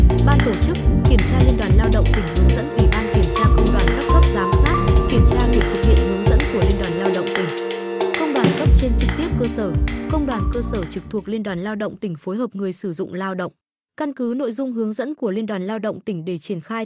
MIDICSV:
0, 0, Header, 1, 5, 480
1, 0, Start_track
1, 0, Tempo, 434783
1, 1876, Time_signature, 4, 2, 24, 8
1, 15368, End_track
2, 0, Start_track
2, 0, Title_t, "Synth bell"
2, 0, Program_c, 0, 98
2, 3707, Note_on_c, 0, 86, 97
2, 3916, Note_off_c, 0, 86, 0
2, 4515, Note_on_c, 0, 84, 88
2, 4905, Note_off_c, 0, 84, 0
2, 5233, Note_on_c, 0, 86, 98
2, 5624, Note_off_c, 0, 86, 0
2, 11389, Note_on_c, 0, 86, 89
2, 11478, Note_off_c, 0, 86, 0
2, 15368, End_track
3, 0, Start_track
3, 0, Title_t, "Analog synth pad"
3, 0, Program_c, 1, 89
3, 0, Note_on_c, 1, 58, 84
3, 0, Note_on_c, 1, 62, 75
3, 0, Note_on_c, 1, 67, 89
3, 1830, Note_off_c, 1, 58, 0
3, 1831, Note_off_c, 1, 67, 0
3, 1832, Note_off_c, 1, 62, 0
3, 1880, Note_on_c, 1, 65, 74
3, 1881, Note_on_c, 1, 55, 83
3, 1881, Note_on_c, 1, 69, 81
3, 1881, Note_on_c, 1, 70, 96
3, 9514, Note_off_c, 1, 55, 0
3, 9514, Note_off_c, 1, 65, 0
3, 9514, Note_off_c, 1, 69, 0
3, 9514, Note_off_c, 1, 70, 0
3, 9562, Note_on_c, 1, 58, 81
3, 9564, Note_on_c, 1, 67, 93
3, 9565, Note_on_c, 1, 62, 76
3, 13360, Note_off_c, 1, 58, 0
3, 13362, Note_off_c, 1, 62, 0
3, 13362, Note_off_c, 1, 67, 0
3, 15368, End_track
4, 0, Start_track
4, 0, Title_t, "Detuned saw bass"
4, 0, Program_c, 2, 39
4, 0, Note_on_c, 2, 34, 96
4, 326, Note_off_c, 2, 34, 0
4, 346, Note_on_c, 2, 34, 94
4, 429, Note_off_c, 2, 34, 0
4, 674, Note_on_c, 2, 38, 107
4, 917, Note_on_c, 2, 29, 105
4, 934, Note_off_c, 2, 38, 0
4, 1054, Note_off_c, 2, 29, 0
4, 1156, Note_on_c, 2, 31, 80
4, 1381, Note_off_c, 2, 31, 0
4, 1397, Note_on_c, 2, 29, 94
4, 1534, Note_off_c, 2, 29, 0
4, 1876, Note_on_c, 2, 31, 97
4, 2246, Note_off_c, 2, 31, 0
4, 2265, Note_on_c, 2, 31, 97
4, 2349, Note_off_c, 2, 31, 0
4, 2597, Note_on_c, 2, 36, 107
4, 2733, Note_off_c, 2, 36, 0
4, 3797, Note_on_c, 2, 31, 100
4, 4167, Note_off_c, 2, 31, 0
4, 4184, Note_on_c, 2, 31, 93
4, 4268, Note_off_c, 2, 31, 0
4, 4515, Note_on_c, 2, 36, 112
4, 4653, Note_off_c, 2, 36, 0
4, 4997, Note_on_c, 2, 26, 89
4, 5705, Note_off_c, 2, 26, 0
4, 5714, Note_on_c, 2, 31, 100
4, 6085, Note_off_c, 2, 31, 0
4, 6106, Note_on_c, 2, 31, 94
4, 6189, Note_off_c, 2, 31, 0
4, 6438, Note_on_c, 2, 36, 104
4, 6574, Note_off_c, 2, 36, 0
4, 9558, Note_on_c, 2, 34, 92
4, 9927, Note_off_c, 2, 34, 0
4, 9948, Note_on_c, 2, 34, 96
4, 10030, Note_off_c, 2, 34, 0
4, 10279, Note_on_c, 2, 38, 105
4, 10415, Note_off_c, 2, 38, 0
4, 11477, Note_on_c, 2, 34, 91
4, 11846, Note_off_c, 2, 34, 0
4, 11868, Note_on_c, 2, 34, 91
4, 11950, Note_off_c, 2, 34, 0
4, 12197, Note_on_c, 2, 38, 101
4, 12334, Note_off_c, 2, 38, 0
4, 12678, Note_on_c, 2, 29, 86
4, 13385, Note_off_c, 2, 29, 0
4, 15368, End_track
5, 0, Start_track
5, 0, Title_t, "Drums"
5, 111, Note_on_c, 9, 42, 31
5, 111, Note_on_c, 9, 77, 54
5, 200, Note_on_c, 9, 69, 72
5, 221, Note_off_c, 9, 42, 0
5, 221, Note_off_c, 9, 77, 0
5, 310, Note_off_c, 9, 69, 0
5, 350, Note_on_c, 9, 42, 54
5, 438, Note_on_c, 9, 26, 107
5, 461, Note_off_c, 9, 42, 0
5, 548, Note_off_c, 9, 26, 0
5, 590, Note_on_c, 9, 42, 32
5, 681, Note_on_c, 9, 69, 67
5, 700, Note_off_c, 9, 42, 0
5, 792, Note_off_c, 9, 69, 0
5, 829, Note_on_c, 9, 42, 52
5, 940, Note_off_c, 9, 42, 0
5, 1157, Note_on_c, 9, 36, 113
5, 1161, Note_on_c, 9, 69, 69
5, 1161, Note_on_c, 9, 77, 64
5, 1267, Note_off_c, 9, 36, 0
5, 1272, Note_off_c, 9, 69, 0
5, 1272, Note_off_c, 9, 77, 0
5, 1311, Note_on_c, 9, 26, 105
5, 1311, Note_on_c, 9, 42, 56
5, 1422, Note_off_c, 9, 26, 0
5, 1422, Note_off_c, 9, 42, 0
5, 1546, Note_on_c, 9, 36, 110
5, 1551, Note_on_c, 9, 42, 45
5, 1551, Note_on_c, 9, 77, 51
5, 1640, Note_off_c, 9, 77, 0
5, 1640, Note_on_c, 9, 69, 71
5, 1640, Note_on_c, 9, 77, 35
5, 1656, Note_off_c, 9, 36, 0
5, 1662, Note_off_c, 9, 42, 0
5, 1751, Note_off_c, 9, 69, 0
5, 1751, Note_off_c, 9, 77, 0
5, 1788, Note_on_c, 9, 42, 58
5, 1877, Note_on_c, 9, 36, 113
5, 1898, Note_off_c, 9, 42, 0
5, 1987, Note_off_c, 9, 36, 0
5, 2029, Note_on_c, 9, 42, 32
5, 2029, Note_on_c, 9, 77, 52
5, 2119, Note_on_c, 9, 69, 71
5, 2139, Note_off_c, 9, 42, 0
5, 2139, Note_off_c, 9, 77, 0
5, 2229, Note_off_c, 9, 69, 0
5, 2269, Note_on_c, 9, 42, 53
5, 2360, Note_on_c, 9, 26, 111
5, 2379, Note_off_c, 9, 42, 0
5, 2470, Note_off_c, 9, 26, 0
5, 2510, Note_on_c, 9, 42, 31
5, 2601, Note_on_c, 9, 69, 74
5, 2620, Note_off_c, 9, 42, 0
5, 2712, Note_off_c, 9, 69, 0
5, 2752, Note_on_c, 9, 42, 53
5, 2862, Note_off_c, 9, 42, 0
5, 3076, Note_on_c, 9, 36, 111
5, 3080, Note_on_c, 9, 69, 75
5, 3080, Note_on_c, 9, 77, 63
5, 3186, Note_off_c, 9, 36, 0
5, 3190, Note_off_c, 9, 69, 0
5, 3190, Note_off_c, 9, 77, 0
5, 3228, Note_on_c, 9, 26, 104
5, 3228, Note_on_c, 9, 42, 53
5, 3339, Note_off_c, 9, 26, 0
5, 3339, Note_off_c, 9, 42, 0
5, 3465, Note_on_c, 9, 36, 63
5, 3470, Note_on_c, 9, 42, 45
5, 3470, Note_on_c, 9, 77, 51
5, 3562, Note_on_c, 9, 69, 72
5, 3576, Note_off_c, 9, 36, 0
5, 3581, Note_off_c, 9, 42, 0
5, 3581, Note_off_c, 9, 77, 0
5, 3672, Note_off_c, 9, 69, 0
5, 3713, Note_on_c, 9, 42, 56
5, 3796, Note_on_c, 9, 36, 114
5, 3823, Note_off_c, 9, 42, 0
5, 3907, Note_off_c, 9, 36, 0
5, 3951, Note_on_c, 9, 42, 32
5, 3951, Note_on_c, 9, 77, 55
5, 4041, Note_on_c, 9, 69, 80
5, 4061, Note_off_c, 9, 42, 0
5, 4061, Note_off_c, 9, 77, 0
5, 4151, Note_off_c, 9, 69, 0
5, 4188, Note_on_c, 9, 42, 53
5, 4280, Note_on_c, 9, 26, 110
5, 4298, Note_off_c, 9, 42, 0
5, 4390, Note_off_c, 9, 26, 0
5, 4429, Note_on_c, 9, 42, 30
5, 4519, Note_on_c, 9, 69, 77
5, 4539, Note_off_c, 9, 42, 0
5, 4629, Note_off_c, 9, 69, 0
5, 4667, Note_on_c, 9, 42, 53
5, 4778, Note_off_c, 9, 42, 0
5, 4996, Note_on_c, 9, 36, 109
5, 4996, Note_on_c, 9, 69, 78
5, 4996, Note_on_c, 9, 77, 66
5, 5106, Note_off_c, 9, 36, 0
5, 5106, Note_off_c, 9, 69, 0
5, 5106, Note_off_c, 9, 77, 0
5, 5146, Note_on_c, 9, 26, 100
5, 5146, Note_on_c, 9, 42, 51
5, 5257, Note_off_c, 9, 26, 0
5, 5257, Note_off_c, 9, 42, 0
5, 5385, Note_on_c, 9, 36, 108
5, 5385, Note_on_c, 9, 42, 43
5, 5385, Note_on_c, 9, 77, 53
5, 5477, Note_off_c, 9, 77, 0
5, 5477, Note_on_c, 9, 69, 80
5, 5477, Note_on_c, 9, 77, 37
5, 5495, Note_off_c, 9, 36, 0
5, 5496, Note_off_c, 9, 42, 0
5, 5587, Note_off_c, 9, 69, 0
5, 5587, Note_off_c, 9, 77, 0
5, 5626, Note_on_c, 9, 42, 56
5, 5715, Note_on_c, 9, 36, 113
5, 5737, Note_off_c, 9, 42, 0
5, 5825, Note_off_c, 9, 36, 0
5, 5866, Note_on_c, 9, 42, 34
5, 5866, Note_on_c, 9, 77, 56
5, 5957, Note_on_c, 9, 69, 74
5, 5977, Note_off_c, 9, 42, 0
5, 5977, Note_off_c, 9, 77, 0
5, 6067, Note_off_c, 9, 69, 0
5, 6106, Note_on_c, 9, 42, 55
5, 6197, Note_on_c, 9, 26, 100
5, 6216, Note_off_c, 9, 42, 0
5, 6307, Note_off_c, 9, 26, 0
5, 6346, Note_on_c, 9, 42, 33
5, 6436, Note_on_c, 9, 69, 78
5, 6456, Note_off_c, 9, 42, 0
5, 6546, Note_off_c, 9, 69, 0
5, 6587, Note_on_c, 9, 42, 55
5, 6697, Note_off_c, 9, 42, 0
5, 6914, Note_on_c, 9, 36, 105
5, 6917, Note_on_c, 9, 69, 80
5, 6917, Note_on_c, 9, 77, 73
5, 7024, Note_off_c, 9, 36, 0
5, 7027, Note_off_c, 9, 69, 0
5, 7027, Note_off_c, 9, 77, 0
5, 7066, Note_on_c, 9, 26, 103
5, 7066, Note_on_c, 9, 42, 54
5, 7177, Note_off_c, 9, 26, 0
5, 7177, Note_off_c, 9, 42, 0
5, 7303, Note_on_c, 9, 36, 60
5, 7306, Note_on_c, 9, 42, 45
5, 7306, Note_on_c, 9, 77, 56
5, 7396, Note_on_c, 9, 69, 81
5, 7413, Note_off_c, 9, 36, 0
5, 7416, Note_off_c, 9, 42, 0
5, 7416, Note_off_c, 9, 77, 0
5, 7506, Note_off_c, 9, 69, 0
5, 7548, Note_on_c, 9, 42, 59
5, 7658, Note_off_c, 9, 42, 0
5, 7787, Note_on_c, 9, 42, 35
5, 7787, Note_on_c, 9, 77, 60
5, 7879, Note_on_c, 9, 69, 75
5, 7898, Note_off_c, 9, 42, 0
5, 7898, Note_off_c, 9, 77, 0
5, 7989, Note_off_c, 9, 69, 0
5, 8028, Note_on_c, 9, 42, 59
5, 8119, Note_on_c, 9, 26, 103
5, 8138, Note_off_c, 9, 42, 0
5, 8230, Note_off_c, 9, 26, 0
5, 8270, Note_on_c, 9, 42, 33
5, 8360, Note_on_c, 9, 69, 77
5, 8380, Note_off_c, 9, 42, 0
5, 8470, Note_off_c, 9, 69, 0
5, 8509, Note_on_c, 9, 42, 54
5, 8619, Note_off_c, 9, 42, 0
5, 8839, Note_on_c, 9, 69, 81
5, 8839, Note_on_c, 9, 77, 68
5, 8949, Note_off_c, 9, 69, 0
5, 8949, Note_off_c, 9, 77, 0
5, 8990, Note_on_c, 9, 26, 105
5, 8990, Note_on_c, 9, 42, 60
5, 9101, Note_off_c, 9, 26, 0
5, 9101, Note_off_c, 9, 42, 0
5, 9227, Note_on_c, 9, 42, 48
5, 9227, Note_on_c, 9, 77, 55
5, 9319, Note_off_c, 9, 77, 0
5, 9319, Note_on_c, 9, 38, 98
5, 9319, Note_on_c, 9, 69, 80
5, 9319, Note_on_c, 9, 77, 39
5, 9338, Note_off_c, 9, 42, 0
5, 9429, Note_off_c, 9, 38, 0
5, 9429, Note_off_c, 9, 69, 0
5, 9429, Note_off_c, 9, 77, 0
5, 9469, Note_on_c, 9, 42, 60
5, 9557, Note_on_c, 9, 36, 116
5, 9579, Note_off_c, 9, 42, 0
5, 9667, Note_off_c, 9, 36, 0
5, 9707, Note_on_c, 9, 42, 32
5, 9817, Note_off_c, 9, 42, 0
5, 9947, Note_on_c, 9, 42, 57
5, 10036, Note_on_c, 9, 26, 105
5, 10058, Note_off_c, 9, 42, 0
5, 10146, Note_off_c, 9, 26, 0
5, 10185, Note_on_c, 9, 42, 32
5, 10295, Note_off_c, 9, 42, 0
5, 10425, Note_on_c, 9, 42, 56
5, 10535, Note_off_c, 9, 42, 0
5, 10757, Note_on_c, 9, 36, 107
5, 10868, Note_off_c, 9, 36, 0
5, 10905, Note_on_c, 9, 26, 98
5, 10905, Note_on_c, 9, 42, 56
5, 11015, Note_off_c, 9, 26, 0
5, 11015, Note_off_c, 9, 42, 0
5, 11146, Note_on_c, 9, 36, 57
5, 11147, Note_on_c, 9, 42, 44
5, 11256, Note_off_c, 9, 36, 0
5, 11258, Note_off_c, 9, 42, 0
5, 11386, Note_on_c, 9, 42, 59
5, 11477, Note_on_c, 9, 36, 113
5, 11496, Note_off_c, 9, 42, 0
5, 11587, Note_off_c, 9, 36, 0
5, 11626, Note_on_c, 9, 42, 32
5, 11736, Note_off_c, 9, 42, 0
5, 11865, Note_on_c, 9, 42, 54
5, 11954, Note_on_c, 9, 26, 104
5, 11976, Note_off_c, 9, 42, 0
5, 12064, Note_off_c, 9, 26, 0
5, 12104, Note_on_c, 9, 42, 31
5, 12215, Note_off_c, 9, 42, 0
5, 12343, Note_on_c, 9, 42, 52
5, 12454, Note_off_c, 9, 42, 0
5, 12677, Note_on_c, 9, 36, 105
5, 12787, Note_off_c, 9, 36, 0
5, 12827, Note_on_c, 9, 26, 99
5, 12827, Note_on_c, 9, 42, 51
5, 12938, Note_off_c, 9, 26, 0
5, 12938, Note_off_c, 9, 42, 0
5, 13067, Note_on_c, 9, 36, 101
5, 13067, Note_on_c, 9, 42, 42
5, 13177, Note_off_c, 9, 36, 0
5, 13177, Note_off_c, 9, 42, 0
5, 13309, Note_on_c, 9, 42, 57
5, 13420, Note_off_c, 9, 42, 0
5, 15368, End_track
0, 0, End_of_file